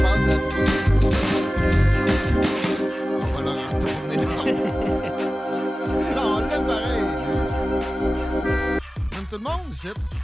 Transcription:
Already playing: tonewheel organ G3 C4 D#4 G4, violin section G4 C5 C6, muted trumpet C5, synth texture C5
0.15 upright bass C2
0.31 closed hi-hat
0.51 muted trumpet G4, closed hi-hat
0.66 snare, closed hi-hat
0.86 upright bass G1, closed hi-hat
1.00 tonewheel organ G3 C4 D#4 G4, closed hi-hat
1.11 snare, closed hi-hat
1.21 snare, closed hi-hat
1.29 snare, closed hi-hat
1.37 muted trumpet F4, closed hi-hat
1.56 upright bass F2
1.72 upright bass G1, closed hi-hat
1.91 tonewheel organ G3 C4 D#4 G4
2.07 snare, closed hi-hat
2.27 upright bass D#2, closed hi-hat
2.43 snare, closed hi-hat
2.62 snare, closed hi-hat
2.77 tonewheel organ G3 C4 D#4 G4, violin section D#4 C5 G5, synth texture F5
8.43 tonewheel organ G3 C4 D#4 G4, muted trumpet G4, violin section B4

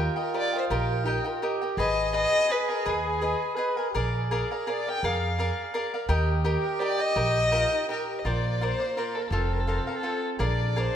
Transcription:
Already playing: trumpet F4, cavaquinho G4 A#4 D#5 G5
0.16 cavaquinho A#4 D#5 G5, violin A#4
0.34 cavaquinho G4 A#4 D#5 G5, violin D5
0.53 cavaquinho A#4 D#5 G5
0.58 violin C5
0.70 upright bass A#1, cavaquinho G4 A#4 D#5 G5, violin A#4
1.05 trumpet D#4, cavaquinho G4 A#4 D#5 G5
1.24 trumpet F4, cavaquinho A#4 D#5 G5
1.42 cavaquinho G4 A#4 D#5 G5, trumpet G4
1.62 cavaquinho A#4 D#5 G5
1.77 upright bass G#1, cavaquinho G#4 B4 D#5 G#5, trumpet G#4, violin D#5
2.13 cavaquinho G#4 B4 D#5 G#5, violin D#5
2.49 cavaquinho G#4 B4 D#5 G#5, violin B4
2.69 violin A#4, cavaquinho B4 D#5 G#5
2.85 upright bass D#2, cavaquinho G#4 B4 D#5 G#5
2.90 violin G#4
3.21 cavaquinho G#4 B4 D#5 G#5
3.56 cavaquinho G#4 B4 D#5 G#5, trumpet B4
3.76 trumpet A#4, cavaquinho B4 D#5 G#5
3.91 trumpet G#4, cavaquinho G#4 A#4
3.95 upright bass A#1, cavaquinho D5 F5
4.31 cavaquinho G#4 A#4 D5 F5
4.51 violin A#4, cavaquinho A#4 D5 F5
4.67 cavaquinho G#4 A#4 D5 F5, violin D5
4.87 cavaquinho A#4 D5 F5, violin G5
5.03 upright bass F2, cavaquinho G#4 A#4 D5 F5, violin F5
5.39 cavaquinho G#4 A#4 D5 F5
5.74 cavaquinho G#4 A#4 D5 F5
5.94 cavaquinho A#4 D5 F5
6.09 upright bass D#2, cavaquinho G4 A#4 D#5 G5, trumpet G4
6.44 cavaquinho G4 A#4 D#5 G5
6.62 violin A#4
6.79 cavaquinho G4 A#4 D#5 G5, violin D5
6.99 cavaquinho A#4 D#5 G5, violin D#5
7.16 upright bass A#1, cavaquinho G4 A#4 D#5 G5
7.52 trumpet F4, cavaquinho G4 A#4 D#5 G5
7.72 trumpet D#4
7.89 cavaquinho G4 A#4 D#5 G5, trumpet G4, violin A#4
8.19 violin D#5
8.25 upright bass A#1, trumpet A#3, cavaquinho F4 A#4 C5 D5, violin D5
8.61 cavaquinho F4 A#4 C5 D5, violin C5
8.80 cavaquinho A#4 C5 D5
8.97 cavaquinho F4 A#4 C5 D5, violin A#4
9.15 violin A4, cavaquinho A#4 C5 D5
9.22 violin A#4
9.28 upright bass F1, violin A4
9.32 trumpet C4, cavaquinho F4 A4 C5 F5
9.37 violin A#4
9.46 violin A4
9.53 violin A#4
9.60 violin A4
9.67 cavaquinho F4 A4 C5 F5, violin A#4
9.78 violin A4
9.86 cavaquinho A4 C5 F5, violin A#4
9.95 violin A4
10.03 cavaquinho F4 A4 C5 F5
10.39 upright bass A#1, trumpet D4, cavaquinho G#4 A#4 D5 F5, violin D5
10.76 cavaquinho G#4 A#4 D5 F5, violin C5

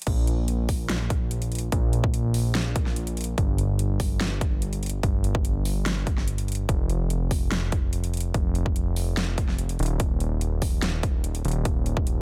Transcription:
0.02 closed hi-hat
0.07 analog synth bass A#1, kick, closed hi-hat, crash
0.27 closed hi-hat
0.48 closed hi-hat
0.69 kick, open hi-hat
0.90 snare, closed hi-hat
1.10 kick, closed hi-hat
1.31 closed hi-hat
1.42 closed hi-hat
1.52 closed hi-hat
1.55 closed hi-hat
1.59 closed hi-hat
1.72 analog synth bass A#1, kick, closed hi-hat
1.93 closed hi-hat
2.04 kick
2.14 closed hi-hat
2.34 open hi-hat
2.55 snare, closed hi-hat
2.76 kick, closed hi-hat
2.86 snare
2.96 closed hi-hat
3.07 closed hi-hat
3.17 closed hi-hat
3.21 closed hi-hat
3.24 closed hi-hat
3.38 analog synth bass G1, kick, closed hi-hat
3.58 closed hi-hat
3.79 closed hi-hat
4.00 kick, open hi-hat
4.21 snare, closed hi-hat
4.41 kick, closed hi-hat
4.62 closed hi-hat
4.73 closed hi-hat
4.83 closed hi-hat
4.86 closed hi-hat
4.90 closed hi-hat
5.03 analog synth bass G1, kick, closed hi-hat
5.24 closed hi-hat
5.35 kick
5.45 closed hi-hat
5.65 open hi-hat
5.86 snare, closed hi-hat
6.07 kick, closed hi-hat
6.18 snare
6.28 closed hi-hat
6.38 closed hi-hat
6.48 closed hi-hat
6.52 closed hi-hat
6.55 closed hi-hat
6.69 analog synth bass F1, kick, closed hi-hat
6.90 closed hi-hat
7.10 closed hi-hat
7.31 kick, open hi-hat
7.52 snare, closed hi-hat
7.72 kick, closed hi-hat
7.93 closed hi-hat
8.04 closed hi-hat
8.14 closed hi-hat
8.17 closed hi-hat
8.20 closed hi-hat
8.34 analog synth bass F1, kick, closed hi-hat
8.55 closed hi-hat
8.66 kick
8.76 closed hi-hat
8.96 open hi-hat
9.17 snare, closed hi-hat
9.38 kick, closed hi-hat
9.49 snare
9.59 closed hi-hat
9.69 closed hi-hat
9.79 analog synth bass D#1, closed hi-hat
9.83 closed hi-hat
9.86 closed hi-hat
10.00 kick, closed hi-hat
10.20 closed hi-hat
10.41 closed hi-hat
10.62 kick, open hi-hat
10.82 snare, closed hi-hat
11.03 kick, closed hi-hat
11.24 closed hi-hat
11.35 closed hi-hat
11.45 analog synth bass D#1, closed hi-hat
11.48 closed hi-hat
11.51 closed hi-hat
11.65 kick, closed hi-hat
11.86 closed hi-hat
11.97 kick
12.07 closed hi-hat

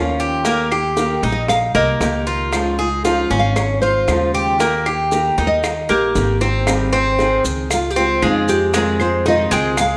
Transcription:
Already playing: upright bass D#2, steel-string acoustic guitar F3 A#3 C#4 F4, cuban tres C#4, nylon-string guitar A#4
0.20 cuban tres G4, maracas
0.45 steel-string acoustic guitar D#3 A#3 D#4 G4, cuban tres A#3, high bongo, maracas
0.71 steel-string acoustic guitar A#3 D#4 G4, cuban tres G4, high bongo, claves, maracas
0.97 steel-string acoustic guitar D#3 A#3 D#4 G4, high bongo, maracas
1.23 upright bass A#1, steel-string acoustic guitar A#3 D#4 G4, cuban tres D#4, high bongo, maracas
1.32 nylon-string guitar D#5
1.48 nylon-string guitar F5, muted steel-string acoustic guitar stroke, high bongo, claves, maracas
1.75 upright bass C2, cuban tres A#3, steel-string acoustic guitar A#3 D#4 G4, nylon-string guitar D#5, high bongo, maracas
2.00 upright bass C#2, steel-string acoustic guitar D#3 A#3 D#4 G4, high bongo, low bongo, maracas
2.27 cuban tres F4, maracas
2.53 steel-string acoustic guitar C#3 F3 G#3 D#4 F4, high bongo, claves, maracas
2.79 steel-string acoustic guitar G#3 D#4 F4, cuban tres G#4, maracas
3.05 steel-string acoustic guitar C#3 F3 G#3 D#4 F4, cuban tres F4, high bongo, maracas
3.30 upright bass G#1, steel-string acoustic guitar G#3 D#4 F4, cuban tres C#4, maracas
3.39 nylon-string guitar F5
3.56 nylon-string guitar C#5, muted steel-string acoustic guitar stroke, high bongo, claves, maracas
3.82 steel-string acoustic guitar G#3 D#4 F4, cuban tres F4, nylon-string guitar C5, maracas
4.08 upright bass D#2, steel-string acoustic guitar C#3 F3 G#3 D#4 F4, high bongo, low bongo, claves, maracas
4.34 cuban tres G4, maracas
4.60 steel-string acoustic guitar D#3 A#3 D#4 G4, cuban tres A#3, high bongo, maracas
4.86 steel-string acoustic guitar A#3 D#4 G4, cuban tres G4, high bongo, claves, maracas
5.12 steel-string acoustic guitar D#3 A#3 D#4 G4, high bongo, maracas
5.38 upright bass D#2, steel-string acoustic guitar A#3 D#4 G4, cuban tres D#4, high bongo, maracas
5.47 nylon-string guitar D#5
5.64 muted steel-string acoustic guitar stroke, high bongo, claves, maracas
5.89 upright bass A#1, cuban tres A#3, steel-string acoustic guitar A#3 D#4 G4, nylon-string guitar G4, high bongo, maracas
6.15 upright bass G#1, steel-string acoustic guitar D#3 A#3 D#4 G4, high bongo, maracas
6.41 cuban tres C4, low bongo, maracas
6.67 steel-string acoustic guitar D#3 G3 C4 D#4 G#4, high bongo, claves, maracas
6.93 cuban tres C4, steel-string acoustic guitar C4 D#4 G#4, high bongo, maracas
7.19 steel-string acoustic guitar D#3 C4 D#4 G#4, high bongo, maracas
7.45 upright bass C#2, maracas
7.71 nylon-string guitar F4, muted steel-string acoustic guitar stroke, high bongo, claves, maracas
7.90 nylon-string guitar G4
7.96 steel-string acoustic guitar G#3 C4 F4, cuban tres C4, high bongo, maracas
8.08 nylon-string guitar F4
8.22 upright bass F2, steel-string acoustic guitar C#3 F3 G#3 C4 F4, cuban tres G#3, nylon-string guitar D#4, high bongo, low bongo, claves, maracas
8.48 steel-string acoustic guitar G#3 C4 F4, nylon-string guitar G4, high bongo, maracas
8.74 steel-string acoustic guitar C3 D#3 G#3 C4 F4, cuban tres G#3, nylon-string guitar G#4, high bongo, maracas
9.00 steel-string acoustic guitar G#3 C4 F4, nylon-string guitar C5, high bongo, claves, maracas
9.26 steel-string acoustic guitar C3 D#3 G#3 C4 F4, cuban tres D#4, nylon-string guitar D#5, high bongo, maracas
9.51 upright bass C#2, cuban tres G#3, nylon-string guitar G5, maracas
9.77 nylon-string guitar F5, muted steel-string acoustic guitar stroke, high bongo, claves, maracas

